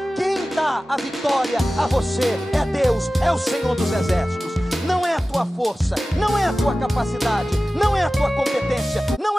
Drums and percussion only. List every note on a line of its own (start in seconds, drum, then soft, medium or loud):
0.36 snare medium
0.51 snare medium
0.98 snare medium
1.13 snare medium
1.29 snare loud
1.44 snare loud
1.59 kick loud
1.59 closed hi-hat medium
1.59 crash medium
1.59 tambourine soft
1.91 kick medium
1.91 closed hi-hat medium
1.91 tambourine soft
2.21 snare loud
2.21 closed hi-hat loud
2.21 tambourine medium
2.38 tambourine soft
2.53 kick medium
2.53 closed hi-hat medium
2.53 tambourine soft
2.84 kick medium
2.84 closed hi-hat medium
2.84 tambourine soft
3.15 kick medium
3.15 closed hi-hat medium
3.15 tambourine soft
3.47 snare loud
3.47 closed hi-hat medium
3.47 tambourine medium
3.78 open hi-hat medium
3.78 tambourine soft
4.09 kick loud
4.09 closed hi-hat medium
4.09 tambourine soft
4.40 closed hi-hat medium
4.40 tambourine soft
4.56 kick medium
4.71 snare loud
4.71 closed hi-hat medium
4.71 tambourine medium
4.88 tambourine soft
5.03 closed hi-hat medium
5.03 tambourine soft
5.18 kick medium
5.18 tambourine soft
5.34 closed hi-hat medium
5.34 tambourine soft
5.65 closed hi-hat medium
5.65 tambourine soft
5.80 kick loud
5.96 snare loud
5.96 closed hi-hat medium
5.96 tambourine medium
6.12 kick medium
6.27 open hi-hat medium
6.27 tambourine soft
6.43 tambourine soft
6.59 kick loud
6.59 closed hi-hat medium
6.59 tambourine soft
6.90 kick medium
6.90 closed hi-hat medium
6.90 tambourine soft
7.21 snare loud
7.21 closed hi-hat loud
7.21 tambourine medium
7.37 tambourine soft
7.52 kick medium
7.52 closed hi-hat medium
7.52 tambourine soft
7.67 tambourine soft
7.83 kick medium
7.83 closed hi-hat medium
7.83 tambourine soft
8.14 kick medium
8.14 closed hi-hat medium
8.14 tambourine soft
8.46 snare loud
8.46 closed hi-hat medium
8.46 tambourine medium
8.77 open hi-hat medium
8.77 tambourine soft
8.93 tambourine soft
9.08 kick loud
9.08 closed hi-hat medium
9.08 tambourine soft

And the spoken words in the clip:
Quem dá a vitória a você é Deus, é o Senhor dos exércitos. Não é a tua força, não é a tua capacidade, não é a tua competência, não